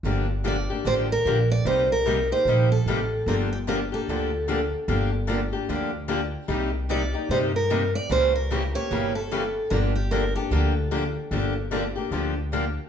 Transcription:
X:1
M:4/4
L:1/8
Q:"Swing" 1/4=149
K:Gm
V:1 name="Steel-string acoustic guitar"
z2 d2 c B2 d | c B2 c2 A3 | B G B A4- A- | A z6 z |
z2 d2 c B2 d | c ^A2 ^c2 =A3 | B G B A4- A- | A z6 z |]
V:2 name="Steel-string acoustic guitar"
[D,F,B,DG] z [D,F,B,DG] [B,DG] [D,F,B,DG] z [D,F,B,DG] z | [C,G,B,EG] z [C,G,B,EG] [B,EG] [C,G,B,EG] z [C,G,B,EG] z | [D,F,B,DG] z [D,F,B,DG] [B,DG] [D,F,B,DG] z [D,F,B,DG] z | [D,F,B,DG] z [D,F,B,DG] [B,DG] [D,F,B,DG] z [D,F,B,DG] z |
[C,G,B,EG] z [C,G,B,EG] [B,EG] [C,G,B,EG] z [C,G,B,EG] z | [^C,=E,^A,^CG] z [C,E,A,CG] [A,CG] [C,E,A,CG] z [C,E,A,CG] z | [D,F,B,DG] z [D,F,B,DG] [B,DG] [D,F,B,DG] z [D,F,B,DG] z | [D,F,B,DG] z [D,F,B,DG] [B,DG] [D,F,B,DG] z [D,F,B,DG] z |]
V:3 name="Steel-string acoustic guitar"
[D,F,B,DG] z [D,F,B,DG] z [D,F,B,DG] z [D,F,B,DG] z | [C,G,B,EG] z [C,G,B,EG] z [C,G,B,EG] z [C,G,B,EG] z | [D,F,B,DG] z [D,F,B,DG] z [D,F,B,DG] z [D,F,B,DG] z | [D,F,B,DG] z [D,F,B,DG] z [D,F,B,DG] z [D,F,B,DG] z |
[C,G,B,EG] z [C,G,B,EG] z [C,G,B,EG] z [C,G,B,EG] z | [^C,G,^A,=EG] z [C,G,A,EG] z [C,G,A,EG] z [C,G,A,EG] z | [D,F,B,DG] z [D,F,B,DG] z [D,F,B,DG] z [D,F,B,DG] z | [D,F,B,DG] z [D,F,B,DG] z [D,F,B,DG] z [D,F,B,DG] z |]
V:4 name="Upright bass" clef=bass
G,,,4 A,,,2 B,,,2 | C,,4 B,,,2 A,,,2 | G,,,4 D,,4 | G,,,4 D,,4 |
C,,4 G,,4 | ^C,,4 G,,,4 | G,,,4 D,,4 | G,,,4 D,,4 |]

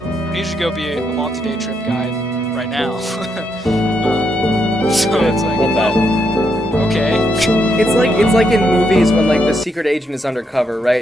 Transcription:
X:1
M:4/4
L:1/8
Q:1/4=78
K:Ador
V:1 name="Violin"
^d2 e4 e2 | f3 g a4 | e4 f2 d2 |]
V:2 name="Grand piano"
E,,2 [B,GB]2 B,,2 [B,GB]2 | [A,,,A,,] [CGA] [A,,,A,,] [CGA] [A,,,A,,] [CGA] [A,,,A,,] [CGA] | [A,,,A,,] [CFA] [A,,,A,,] [CFA] [A,,,A,,] [CFA] [A,,,A,,] [CFA] |]
V:3 name="Cello" clef=bass
G,2 B, A, B,2 F,2 | G,8 | F,8 |]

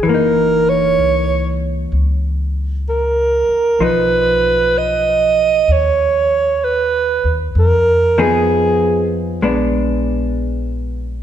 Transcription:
X:1
M:4/4
L:1/8
Q:"Swing" 1/4=64
K:Cblyd
V:1 name="Alto saxophone"
B d2 z3 B2 | =B2 ^d2 ^c2 B z | B A2 z4 z |]
V:2 name="Hollow-body jazz guitar"
[_F,B,E]8 | [F,^D]8 | z [F,CEA]3 [A,C=D]4 |]
V:3 name="Upright bass" clef=bass
G,,,2 D,,2 D,,3 z | =B,,,4 ^D,,3 D,, | F,,4 B,,,4 |]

